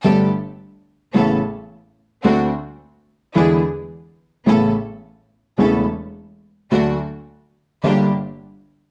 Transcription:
X:1
M:4/4
L:1/8
Q:1/4=107
K:D
V:1 name="String section"
[B,GA] z3 [B,CA] z3 | [=CDF] z3 [DE^G] z3 | [B,CA] z3 [B,CA] z3 | [A,DF] z3 [_B,DG] z3 |]
V:2 name="Upright piano" clef=bass
[G,,,G,,D,A,B,G] z3 [A,,,A,,C,A,B,E] z3 | [D,,D,A,=CF] z3 [E,,D,E,^G,B,E] z3 | [A,,,A,,C,A,B,E] z3 [E,,,E,,C,A,B,E] z3 | [D,,D,F,A,F] z3 [G,,,G,,D,G,_B,G] z3 |]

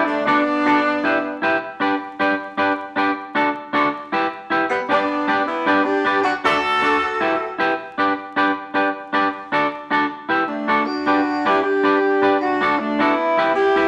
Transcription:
X:1
M:4/4
L:1/8
Q:"Swing" 1/4=156
K:G
V:1 name="Clean electric guitar"
z [DFAd] z [DFAd] z [EGBe] z [EGBe] | z [DGBd] z [DGBd] z [DGBd] z [DGBd] | z [DFAd] z [DFAd] z [EGBe] z [EGBe] | z [DGBd] z [DGBd] z [DGBd] z [DGBd] |
z [DFAd] z [DFAd] z [EGBe] z [EGBe] | z [DGBd] z [DGBd] z [DGBd] z [DGBd] | z [DFAd] z [DFAd] z [EGBe] z [DFAd] | z [DGBd] z [DGBd] z [DGBd] z [DGBd] |
z [DFAd] z [DFAd] z [EGBe] z [EGBe] |]
V:2 name="Horn section"
[A,D] [B,D]6 z | z8 | z8 | [G,B,] [B,D]3 [B,E] [B,D] [DG]2 |
[DF] [FA]6 z | z8 | z6 [A,D]2 | [DF]3 [EG] [DG]4 |
[DF]2 [A,D] [B,E]3 [EG]2 |]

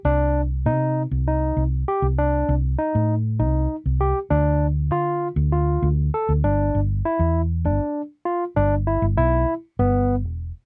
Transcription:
X:1
M:7/8
L:1/16
Q:1/4=99
K:Gmix
V:1 name="Tine electric piano"
D4 _E4 E4 G2 | D4 _E4 E4 G2 | D4 F4 F4 A2 | D4 E4 D4 F2 |
D2 E2 E4 B,4 z2 |]
V:2 name="Fingered electric bass" clef=bass
C,,4 C,3 C,,3 C,,2 z C,,- | C,,2 C,,2 z A,,3 C,,2 z C,,2 z | D,,4 D,3 D,,3 D,,2 z D,, | G,,,2 G,,,2 z E,,3 G,,, z4 z |
G,,,3 G,,, B,,,2 z2 G,,,3 E,,,2 z |]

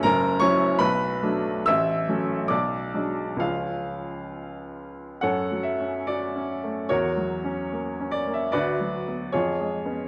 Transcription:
X:1
M:2/4
L:1/16
Q:1/4=73
K:C#phr
V:1 name="Upright piano"
[^A^a]2 [cc']2 [Bb]4 | [ee']4 [dd']4 | [^E^e]6 z2 | [Acf]2 e2 d4 |
[F^Ac]6 d e | [FBd]4 [^EGc]4 |]
V:2 name="Upright piano" clef=bass
[F,,,F,,]2 [F,CE]2 B,,,2 [F,A,D]2 | A,,,2 [F,A,C]2 B,,,2 [F,G,D]2 | [C,,^E,G,C]8 | (3F,,2 F,2 C2 (3F2 C2 A,2 |
(3E,,2 F,2 C2 (3^A,2 C2 A,2 | (3D,,2 F,2 B,2 (3^E,,2 G,2 [B,C]2 |]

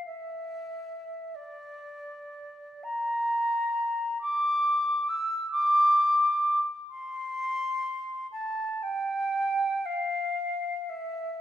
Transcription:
X:1
M:6/8
L:1/8
Q:3/8=43
K:F
V:1 name="Flute"
e3 d3 | b3 d'2 e' | d'2 z c'3 | a g2 f2 e |]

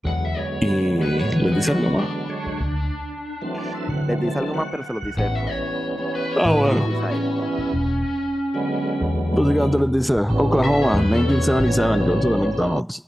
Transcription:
X:1
M:4/4
L:1/16
Q:"Swing 16ths" 1/4=94
K:Emix
V:1 name="Lead electric guitar"
f e c4 B c B F3 D4- | D8 z8 | f e c4 B c B F3 C4- | C8 z8 |
[K:Amix] z2 e c B A c8 z2 |]
V:2 name="Tonewheel organ"
z16 | z6 d e f2 a2 f2 f2 | z16 | z16 |
[K:Amix] z16 |]
V:3 name="Tonewheel organ" clef=bass
[D,F,G,B,]2 [D,F,G,B,]3 [D,F,G,B,]3 [D,F,G,B,]4 [D,F,G,B,]2 [D,F,G,c]2 | z4 z [E,F,A,=C]8 z3 | [E,=G,B,C]2 [E,G,B,C]3 [E,G,B,C]3 [E,G,B,E]4 [E,G,B,C]2 [E,G,B,E]2 | z4 z [D,F,G,B,]8 z3 |
[K:Amix] [E,G,B,C]4- [E,G,B,C] [E,G,B,C]4- [E,G,B,C] [E,G,B,C]4 [E,G,B,C]2 |]
V:4 name="Fingered electric bass" clef=bass
E,,2 z6 E,6- E, z | D,,2 z6 D,6- D, z | A,,,2 z6 A,,6- A,, z | E,,,2 z6 E,,6- E,, z |
[K:Amix] A,,,4 E,,4 A,,,8 |]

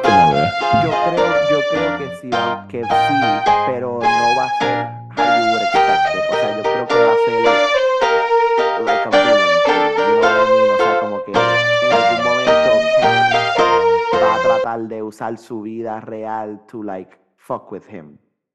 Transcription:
X:1
M:2/4
L:1/16
Q:"Swing" 1/4=106
K:Eb
V:1 name="Violin section"
a2 f4 e2 | d6 z2 | z3 z/2 a/2 g4 | z4 a4 |
z4 f4 | g2 e4 z2 | [K:Bb] B4 d2 c2 | B6 z2 |
d4 A2 B2 | c6 z2 | d4 f2 d2 | e4 g2 f2 |
B4 c4 |]
V:2 name="Cavaquinho"
[FAcf]2 z2 [FAcf]2 [FAcf]2 | [DBdf]2 z2 [DBdf]2 z2 | [FBeg]2 z2 [FBeg]2 [FBeg]2 | [Acea]2 z2 [Acea]2 z2 |
[DBfa]2 z2 [DBfa]2 z2 | [GBeg]2 z2 [GBeg]2 [GBeg]2 | [K:Bb] [DBdf]2 z2 [DBdf]2 z2 | [GBef]2 z2 [GBef]2 [GBef]2 |
[DBdg]2 z2 [DBdg]2 [DBdg]2 | [FAcf]2 z2 [FAcf]2 z2 | [FBcd]2 z2 [FBcd]2 z2 | [GBeg]2 z2 [GBeg]2 [GBeg]2 |
[FBce]2 z2 [FAce]2 z2 |]
V:3 name="Upright bass" clef=bass
F,,4 C,,4 | F,,4 F,,4 | G,,4 B,,,4 | A,,4 E,,4 |
B,,,4 D,,4 | E,,4 B,,,4 | [K:Bb] z8 | z8 |
z8 | z8 | B,,,4 F,,4 | E,,4 B,,,4 |
F,,4 F,,4 |]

